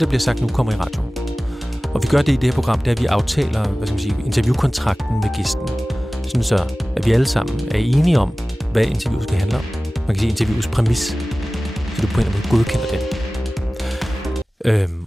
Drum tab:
CC |----------------|----------------|----------------|----------------|
HH |x-xxx-xxx-xxx-xx|x-xxx-xxx-xxx-xx|x-xxx-xxx-xxx-xx|x-xxx-xxx-xxx-xx|
CP |----------------|----------------|----------------|----------------|
SD |----------------|----------------|----------------|----------------|
BD |o---o---o---o---|o---o---o---o---|o---o---o---o---|o---o---o---o---|

CC |----------------|----------------|----------------|x---------------|
HH |x-xxx-xxx-xxx-xx|x-xxx-xxx-xxx-xx|x-xxx-xxx-xxx-xx|x-xxx-xxx-xxx-xx|
CP |----------------|----------------|----------------|------------x---|
SD |----------------|----o-------o---|oooooooooooooooo|----o-------o---|
BD |o---o---o---o---|o---o---o---o---|o---o---o---o---|o---o---o---o---|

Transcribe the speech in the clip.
der bliver sagt nu, kommer i radioen. Og vi gør det i det her program, der vi aftaler hvad skal man sige, interviewkontrakten med gæsten, sådan så at vi alle sammen er enige om, hvad interviewet skal handle om. Man kan sige interviewets præmis, så du på en eller anden måde godkender den. Øhm,